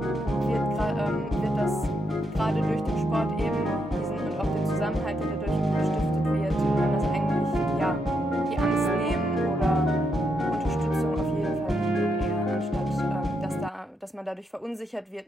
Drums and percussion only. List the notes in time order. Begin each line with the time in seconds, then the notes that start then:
0.01 snare
0.14 snare
0.27 concert bass drum, snare
0.40 snare
0.53 snare
0.79 concert bass drum, snare
1.05 snare
1.31 concert bass drum, snare
1.44 snare
1.57 snare
1.83 concert bass drum, snare
2.09 snare
2.22 snare
2.35 concert bass drum, snare, crash
2.48 snare
2.61 snare
2.87 concert bass drum, snare
3.13 snare
3.39 concert bass drum, snare
3.52 snare
3.65 snare
3.91 concert bass drum, snare
4.17 snare
4.30 snare
4.43 concert bass drum, snare
4.56 snare
4.68 snare
4.94 concert bass drum, snare
5.20 snare
5.46 concert bass drum, snare
5.99 concert bass drum, snare
6.50 concert bass drum, snare, crash
6.63 snare
6.76 snare
7.02 concert bass drum, snare
7.28 snare
7.54 concert bass drum, snare
7.67 snare
7.80 snare
8.06 concert bass drum, snare
8.32 snare
8.45 snare
8.57 concert bass drum, snare
8.70 snare
8.84 snare
9.10 concert bass drum, snare
9.36 snare
9.62 concert bass drum, snare
9.74 snare
9.87 snare
10.13 concert bass drum, snare
10.39 snare
10.52 snare
10.65 concert bass drum, snare, crash
10.78 snare
10.91 snare
11.17 concert bass drum, snare
11.43 snare
11.69 concert bass drum, snare
11.82 snare
11.95 snare
12.20 concert bass drum, snare
12.47 snare
12.59 snare
12.72 concert bass drum, snare
12.85 snare
12.98 snare
13.24 concert bass drum, snare
13.49 snare